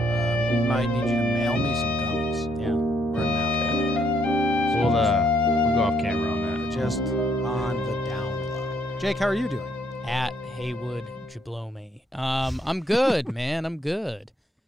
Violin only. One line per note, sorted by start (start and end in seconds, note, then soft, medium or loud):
0.00 0.76 D5 medium
0.75 1.04 C5 medium
1.02 1.57 D5 medium
1.56 2.36 D#5 medium
3.17 3.98 D#5 medium
3.96 4.26 F5 medium
4.24 4.84 G5 medium
4.82 6.12 F5 medium
6.10 6.80 D#5 medium
6.81 11.20 C5 medium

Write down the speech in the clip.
um, might need you to mail me some gummies. Yeah. Running out Okay. over here. Okay. so We'll just- uh we'll go off camera on that. Uh, just on the down low. Jake, how are you doing? At Haywood Jablomi. Um, I'm good, man. I'm good.